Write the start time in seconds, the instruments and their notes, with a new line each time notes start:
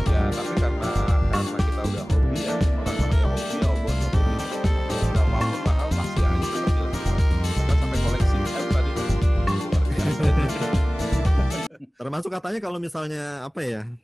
0.06 fingered electric bass G1, grand piano F3 A#3 D4 G4, synth arpeggio sound F3, tenor saxophone G4, string section G4 F5, kick, closed hi-hat, high bongo, cabasa, shaker
0.19 fingered electric bass G2, synth arpeggio sound G3, high bongo, low conga
0.25 tenor saxophone G4
0.32 synth arpeggio sound A#3, tenor saxophone F4, open hi-hat, high conga, cabasa, shaker
0.44 grand piano F3 A#3 D4 G4, synth arpeggio sound D4, closed hi-hat, cabasa, shaker
0.57 synth arpeggio sound F4, kick, snare, closed hi-hat, cabasa, shaker
0.70 synth arpeggio sound D4, high conga
0.77 tenor saxophone D#4
0.82 grand piano F3 A#3 D4 G4, synth arpeggio sound A#3, tenor saxophone D4, open hi-hat, high bongo, low conga, cabasa, shaker
0.95 fingered electric bass G1, synth arpeggio sound G3, closed hi-hat, low conga, cabasa, shaker
1.08 synth arpeggio sound F3, tenor saxophone D4, kick, closed hi-hat, cabasa, shaker
1.21 fingered electric bass G1, synth arpeggio sound G3, high conga
1.33 fingered electric bass G2, synth arpeggio sound A#3, open hi-hat, cabasa, high woodblock, shaker
1.46 synth arpeggio sound D4, closed hi-hat, cabasa, shaker
1.59 synth arpeggio sound F4, tenor saxophone G4, kick, snare, closed hi-hat, high conga, cabasa, shaker
1.72 synth arpeggio sound D4, closed hi-hat
1.84 fingered electric bass G2, synth arpeggio sound A#3, open hi-hat, cabasa, shaker
1.97 synth arpeggio sound G3, closed hi-hat, high conga, cabasa, shaker
2.09 fingered electric bass C2, grand piano E3 A#3 D4 A4, synth arpeggio sound E3, string section A4 D5 E5, kick, closed hi-hat, high bongo, cabasa, shaker
2.22 fingered electric bass C3, synth arpeggio sound G3, high bongo, low conga
2.35 synth arpeggio sound A3, open hi-hat, high conga, cabasa, shaker
2.47 grand piano E3 A#3 D4 A4, synth arpeggio sound A#3, closed hi-hat, cabasa, shaker
2.61 synth arpeggio sound C4, kick, snare, closed hi-hat, cabasa, shaker
2.73 synth arpeggio sound A#3, high conga
2.85 grand piano E3 A#3 D4 A4, synth arpeggio sound A3, tenor saxophone A4, muted fingered electric bass stroke, open hi-hat, high bongo, low conga, cabasa, shaker
2.99 fingered electric bass C2, synth arpeggio sound G3, closed hi-hat, low conga, cabasa, shaker
3.12 synth arpeggio sound E3, tenor saxophone A#4, kick, closed hi-hat, cabasa, shaker
3.24 fingered electric bass C2, synth arpeggio sound G3, tenor saxophone G4, high conga
3.37 synth arpeggio sound A3, open hi-hat, cabasa, shaker
3.50 synth arpeggio sound A#3, closed hi-hat, cabasa, shaker
3.62 synth arpeggio sound C4, tenor saxophone E4, kick, snare, closed hi-hat, high conga, cabasa, shaker
3.75 synth arpeggio sound A#3, closed hi-hat
3.87 fingered electric bass C2, synth arpeggio sound A3, tenor saxophone F4, open hi-hat, cabasa, shaker
4.00 synth arpeggio sound G3, closed hi-hat, high conga, cabasa, shaker
4.13 fingered electric bass A1, grand piano G3 C4 D#4 A4, synth arpeggio sound G3, string section G4 C5 A5, tenor saxophone G4, kick, closed hi-hat, high bongo, cabasa, shaker
4.26 fingered electric bass A2, synth arpeggio sound A3, high bongo, low conga
4.39 synth arpeggio sound C4, tenor saxophone G4, open hi-hat, high conga, cabasa, shaker
4.51 grand piano G3 C4 D#4 A4, synth arpeggio sound D#4, closed hi-hat, cabasa, shaker
4.64 synth arpeggio sound G4, tenor saxophone A4, kick, snare, closed hi-hat, cabasa, shaker
4.77 synth arpeggio sound D#4, high conga
4.89 grand piano G3 C4 D#4 A4, synth arpeggio sound C4, tenor saxophone G4, open hi-hat, high bongo, low conga, cabasa, shaker
5.02 fingered electric bass A1, synth arpeggio sound A3, closed hi-hat, low conga, cabasa, shaker
5.15 synth arpeggio sound G3, tenor saxophone F4, kick, closed hi-hat, cabasa, shaker
5.27 fingered electric bass A1, synth arpeggio sound A3, high conga
5.40 fingered electric bass A2, synth arpeggio sound C4, open hi-hat, cabasa, high woodblock, shaker
5.53 synth arpeggio sound D#4, closed hi-hat, cabasa, shaker
5.66 tenor saxophone D#4, synth arpeggio sound G4, kick, snare, closed hi-hat, high conga, cabasa, shaker
5.78 synth arpeggio sound D#4, closed hi-hat
5.91 fingered electric bass F2, synth arpeggio sound A#3, tenor saxophone F4, string section G4 D#5 C6, open hi-hat, cabasa, shaker
6.04 synth arpeggio sound G3, closed hi-hat, high conga, cabasa, shaker
6.16 fingered electric bass F1, grand piano F3 A#3 D#4 G4, synth arpeggio sound F3, tenor saxophone G4, kick, closed hi-hat, high bongo, cabasa, shaker
6.29 fingered electric bass F2, synth arpeggio sound G3, high bongo, low conga
6.42 synth arpeggio sound A#3, tenor saxophone G4, open hi-hat, high conga, cabasa, shaker
6.54 grand piano F3 A#3 D#4 G4, synth arpeggio sound C4, closed hi-hat, cabasa, shaker
6.67 synth arpeggio sound D#4, kick, snare, closed hi-hat, cabasa, shaker
6.80 synth arpeggio sound C4, high conga
6.92 grand piano F3 A#3 D#4 G4, synth arpeggio sound A#3, tenor saxophone A#4, muted fingered electric bass stroke, open hi-hat, high bongo, low conga, cabasa, shaker
7.05 fingered electric bass F1, synth arpeggio sound G3, closed hi-hat, low conga, cabasa, shaker
7.18 synth arpeggio sound F3, tenor saxophone A#4, kick, closed hi-hat, cabasa, shaker
7.31 fingered electric bass F2, synth arpeggio sound G3, closed hi-hat, high conga
7.43 synth arpeggio sound G3, tenor saxophone A4, open hi-hat, cabasa, shaker
7.56 fingered electric bass C2, synth arpeggio sound F3, closed hi-hat, cabasa, shaker
7.69 synth arpeggio sound A#3, kick, snare, closed hi-hat, high conga, cabasa, shaker
7.82 synth arpeggio sound C4, closed hi-hat
7.93 fingered electric bass F1, synth arpeggio sound A#3, tenor saxophone A#4, open hi-hat, cabasa, shaker
8.07 synth arpeggio sound F4, closed hi-hat, high conga, cabasa, shaker
8.19 fingered electric bass G1, grand piano F3 A#3 D4 G4, synth arpeggio sound F3, string section G4 F5, tenor saxophone G4, kick, closed hi-hat, high bongo, cabasa, shaker
8.33 fingered electric bass G2, synth arpeggio sound G3, high bongo, low conga
8.45 synth arpeggio sound A#3, tenor saxophone F4, open hi-hat, high conga, cabasa, shaker
8.58 grand piano F3 A#3 D4 G4, synth arpeggio sound D4, closed hi-hat, cabasa, shaker
8.71 synth arpeggio sound F4, kick, snare, closed hi-hat, cabasa, shaker
8.84 synth arpeggio sound D4, high conga
8.95 grand piano F3 A#3 D4 G4, synth arpeggio sound A#3, tenor saxophone D4, open hi-hat, high bongo, low conga, cabasa, shaker
9.09 fingered electric bass G1, synth arpeggio sound G3, closed hi-hat, low conga, cabasa, shaker
9.21 synth arpeggio sound F3, tenor saxophone D4, kick, closed hi-hat, cabasa, shaker
9.34 fingered electric bass G1, synth arpeggio sound G3, high conga
9.47 fingered electric bass G2, synth arpeggio sound F3, open hi-hat, cabasa, high woodblock, shaker
9.60 synth arpeggio sound D4, closed hi-hat, cabasa, shaker
9.72 synth arpeggio sound F4, kick, snare, closed hi-hat, high conga, cabasa, shaker
9.85 synth arpeggio sound D4, closed hi-hat
9.98 fingered electric bass G2, synth arpeggio sound A#3, tenor saxophone A#4, open hi-hat, cabasa, shaker
10.11 synth arpeggio sound G3, closed hi-hat, high conga, cabasa, shaker
10.23 fingered electric bass C2, grand piano E3 A#3 D4 A4, synth arpeggio sound E3, string section A#3 E5 A5 D6, tenor saxophone G4, kick, closed hi-hat, high bongo, cabasa, shaker
10.36 fingered electric bass C3, synth arpeggio sound G3, high bongo, low conga
10.49 synth arpeggio sound A3, tenor saxophone F4, open hi-hat, high conga, cabasa, shaker
10.61 grand piano D3 A#3 D4 A4, synth arpeggio sound A#3, closed hi-hat, cabasa, shaker
10.73 synth arpeggio sound C4, kick, snare, closed hi-hat, cabasa, shaker
10.87 synth arpeggio sound A#3, high conga
10.94 tenor saxophone F4
10.99 grand piano E3 A#3 D4 A4, synth arpeggio sound A3, tenor saxophone E4, muted fingered electric bass stroke, open hi-hat, high bongo, low conga, cabasa, shaker
11.12 fingered electric bass C2, synth arpeggio sound G3, closed hi-hat, low conga, cabasa, shaker
11.25 synth arpeggio sound E3, tenor saxophone G4, kick, closed hi-hat, cabasa, shaker
11.38 fingered electric bass C2, synth arpeggio sound G3, high conga
11.50 synth arpeggio sound E3, tenor saxophone A4, open hi-hat, cabasa, shaker
11.63 synth arpeggio sound A#3, closed hi-hat, cabasa, shaker